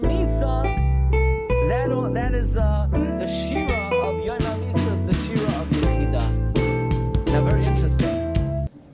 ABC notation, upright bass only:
X:1
M:4/4
L:1/16
Q:"Swing 16ths" 1/4=83
K:Ador
V:1 name="Upright bass" clef=bass
A,,,4 C,,3 z B,,,4 G,,,2 ^C,,2 | D,,4 E,,3 z F,,4 D,,4 | A,,,4 B,,,3 z C,,4 E,,2 ^C,,2 |]